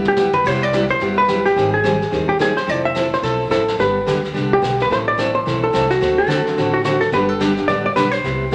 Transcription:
Already playing: D2
0.05 G4, mid tom
0.16 G3 B3 E4 G4, hi-hat pedal, mid tom
0.33 B4, floor tom
0.44 C2 C3 G3 B3 E4 G4 C5, brush sweep, kick, snare, crash
0.63 D5
0.73 C3 G3 B3 E4 G4, snare, hi-hat pedal
0.88 C5, snare
1.00 G1 C3 G3 B3 E4 G4, brush sweep, snare
1.18 B4
1.28 C3 G3 B3 E4 G4, snare, hi-hat pedal
1.45 G4, snare
1.56 G#1 D#3 G3 C4 D#4 G#4, brush sweep, snare
1.74 G#4
1.83 D#3 G3 C4 D#4 G#4, snare, hi-hat pedal
2.02 snare
2.11 D#2 D#3 G3 C4 D#4 G#4, brush sweep, snare
2.29 G4
2.39 D#3 G3 C4 D#4 G#4, snare, hi-hat pedal
2.57 C5, snare
2.67 F1 F3 C4 E4 A4 D5, brush sweep, snare
2.85 E5
2.95 F3 C4 E4 A4, snare, hi-hat pedal
3.13 C5, snare
3.22 B1 F3 C4 E4 A4, brush sweep, snare
3.50 A1 F3 C4 E4 A4, snare, hi-hat pedal
3.68 snare
3.79 G1 D3 G3 B3 D4 G4 B4, brush sweep, snare
4.06 D2 D3 G3 B3 D4 G4, snare, hi-hat pedal
4.24 snare
4.33 C2 D3 G3 B3 D4 G4, brush sweep, snare
4.53 G4
4.62 B1 D3 G3 B3 D4 G4, snare, hi-hat pedal
4.80 B4, snare
4.90 A1 E3 A3 C4 E4 A4 C5, brush sweep, snare
5.08 D5
5.18 E3 A3 C4 E4 A4, snare, hi-hat pedal
5.35 C5
5.46 B1 E3 A3 C4 E4 A4, brush sweep, snare
5.64 A4
5.73 C2 E3 A3 C4 E4 A4, snare, hi-hat pedal
5.90 F#4, snare
6.00 D2 D3 A3 C4 F#4 A4, brush sweep, snare
6.18 A4
6.27 D3 A3 C4 F#4 A4, snare, hi-hat pedal
6.45 F#3 A3 C4 D4 F#4, snare
6.57 A1 D3 A3 C4 F#4 A4, brush sweep, snare
6.74 F#4
6.84 D3 A3 C4 F#4 A4, snare, hi-hat pedal
7.01 A4, snare
7.12 G1 D3 G3 B3 D4 G4 B4, brush sweep, snare
7.29 A4
7.40 D3 G3 B3 D4 G4, snare, hi-hat pedal
7.57 D3 G3 B3 D4 G4, snare
7.68 A1 D3 G3 B3 D4 G4 D5, brush sweep, snare
7.86 D5
7.96 B1 D3 G3 B3 D4 G4 B4, snare, hi-hat pedal
8.12 C5, snare
8.24 C2 C3 G3 B3 E4 G4, brush sweep, snare
8.51 C3

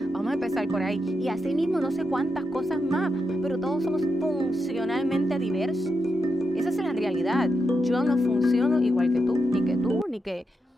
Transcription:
Already playing: F#3 C#4
0.34 F#4
0.53 C#4
0.70 F#3 C#4
1.07 F#4
1.45 E4
1.63 F#4
1.82 C#4
2.00 F#4
2.18 C#4
2.55 F#4
2.73 C#4
2.91 F#3 C#4
3.29 F#4
3.66 E4
3.84 F#4
4.03 C#4
4.21 F#4
4.40 C#4
4.77 F#4
4.95 C#4
5.12 F#3 C#4
5.50 F#4
5.86 E4
6.04 F#4
6.23 C#4
6.41 F#4
6.60 C#4
6.97 F#4
7.14 C#4
7.33 F#3 B3
7.69 B4
8.07 B3
8.25 F#4
8.44 B3
8.62 F#4
8.99 B3
9.17 F#4
9.35 C#4
9.52 F#3 C#4
9.90 A4

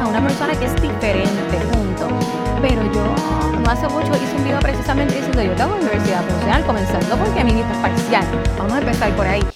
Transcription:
Already playing: E3 F#3 A#3 C#4 E4 F#4 C#5 F#5 A#5
0.05 muted clean electric guitar stroke, closed hi-hat
0.17 F#2 E3 F#3 A#3 C#4 E4
0.29 A#3, snare, closed hi-hat, tambourine
0.41 E3 F#3 A#3 C#4 E4
0.53 F#1, muted clean electric guitar stroke, closed hi-hat
0.65 E3 F#3 A#3 C#4 E4
0.77 F#2, kick, closed hi-hat
0.90 G#3
1.01 F#1, muted clean electric guitar stroke, closed hi-hat
1.13 E3 F#3 G#3 A#3 C#4 D#4
1.25 A#3, snare, closed hi-hat, tambourine
1.37 E3 F#3 A#3 C#4 E4
1.49 D#2, muted clean electric guitar stroke, open hi-hat
1.61 G#3
1.73 G#1 D#3 G#3 A#3 B3 D#4 G#4 A#4 D#5, kick, closed hi-hat
1.97 B3, muted clean electric guitar stroke, closed hi-hat
2.09 G#2 D#3 G#3 A#3 B3 D#4
2.21 A#3, snare, closed hi-hat, tambourine
2.33 D#3 G#3 A#3 B3 D#4
2.45 G#1, muted clean electric guitar stroke, closed hi-hat
2.57 D#3 G#3 A#3 B3 C#4 D#4
2.69 A#1, kick, closed hi-hat
2.81 G#3
2.93 B1, muted clean electric guitar stroke, closed hi-hat
3.05 D#3 G#3 A#3 B3 D#4
3.17 A#3 D#4, snare, closed hi-hat, tambourine
3.29 A#1 D#3 G#3 A#3 B3 D#4
3.41 C#2, muted clean electric guitar stroke, closed hi-hat
3.53 D#2 G#3
3.65 G#1 E3 G#3 B3 D#4 E4 G#5 B5, kick, closed hi-hat
3.89 muted clean electric guitar stroke, closed hi-hat
4.01 G#2 E3 G#3 B3 C#4 D#4 E4
4.13 B3, snare, closed hi-hat, tambourine
4.25 E3 G#3 B3 D#4 E4
4.37 G#2, muted clean electric guitar stroke, closed hi-hat
4.49 E3 G#3 B3 D#4 E4
4.61 G#1, kick, closed hi-hat
4.73 G#3
4.85 G#1, muted clean electric guitar stroke, closed hi-hat
4.97 E3 G#3 B3 D#4 E4
5.09 B3, snare, closed hi-hat, tambourine
5.21 E3 G#3 B3 D#4 E4
5.33 F#1 E3 F#3 A#3 C#4 E4 F#4 C#5 A#5, muted clean electric guitar stroke, kick, closed hi-hat
5.45 A#3
5.57 F#3, closed hi-hat
5.81 G#3, muted clean electric guitar stroke, closed hi-hat
5.93 F#2 E3 F#3 A#3 C#4 E4
6.05 A#3, snare, closed hi-hat, tambourine
6.17 E3 F#3 A#3 C#4 E4
6.29 E2, muted clean electric guitar stroke, closed hi-hat
6.41 E3 F#3 A#3 C#4 E4
6.53 E1 F#3, kick, closed hi-hat
6.65 G#3
6.77 F#1, muted clean electric guitar stroke, closed hi-hat
6.89 E3 F#3 G#3 A#3 C#4 E4
7.01 G#3 A#3, snare, closed hi-hat, tambourine
7.13 G#1 E3 F#3 A#3 C#4 E4
7.25 B1 A#3, muted clean electric guitar stroke, closed hi-hat
7.37 C#2 G#3
7.49 F#1 E3 F#3 A#3 C#4 E4, kick, closed hi-hat
7.74 muted clean electric guitar stroke, closed hi-hat
7.85 F#2 E3 F#3 A#3 C#4 E4
7.97 A#3, snare, closed hi-hat, tambourine
8.09 E3 F#3 A#3 C#4 E4
8.21 F#1, muted clean electric guitar stroke, closed hi-hat
8.32 E3 F#3 A#3 C#4 E4
8.45 F#2, kick, closed hi-hat
8.57 F#1 G#3
8.69 muted clean electric guitar stroke, closed hi-hat
8.81 F#1 E3 F#3 G#3 A#3 C#4 E4
8.93 A#3, snare, closed hi-hat, tambourine
9.04 G#1 E3 F#3 A#3 C#4 E4
9.17 C#2, muted clean electric guitar stroke, open hi-hat
9.29 G#3
9.41 F#1 F#3 A#3 C#4 E4 F#4 C#5 E5 A#5, kick, closed hi-hat

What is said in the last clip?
a una persona que es diferente, punto. Pero yo no hace mucho hice un video precisamente diciendo yo tengo diversidad funcional, comenzando porque mi vista es parcial. Vamos a empezar por ahí.